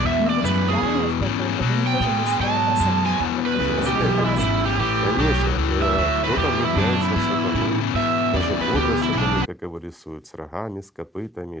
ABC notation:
X:1
M:4/4
L:1/8
Q:"Swing" 1/4=152
K:Emix
V:1 name="Electric slide guitar"
e d B G2 z3 | z =g3 a3 ^g | z B2 =G2 E E G | =G2 G z2 e2 B |
=G E D E4 z | e2 d B =G E D B, |]
V:2 name="Overdriven electric guitar" clef=bass
[E,,B,,]2 [E,,C,] [E,,C,] [E,,B,,]2 [E,,C,] [E,,C,] | [B,,F,]2 [B,,G,] [B,,G,] [B,,F,]2 [B,,G,] [B,,G,] | [E,,B,,]2 [E,,C,] [E,,C,] [E,,B,,]2 [E,,C,] [E,,C,] | [A,,E,]2 [A,,F,] [A,,F,] [A,,E,]2 [A,,F,] [A,,F,] |
[E,,B,,]2 [E,,C,] [E,,C,] [E,,B,,]2 [E,,C,] [E,,C,] | [E,,B,,]2 [E,,C,] [E,,C,] [E,,B,,]2 [E,,C,] [E,,C,] |]
V:3 name="Upright bass" clef=bass
E,,2 F,,2 E,,2 G,,2 | B,,2 A,,2 G,,2 F,,2 | E,,2 C,,2 B,,,2 G,,,2 | A,,,2 B,,,2 C,,2 D,,2 |
E,,2 F,,2 G,,2 A,,2 | G,,2 E,, z D,,2 B,,,2 |]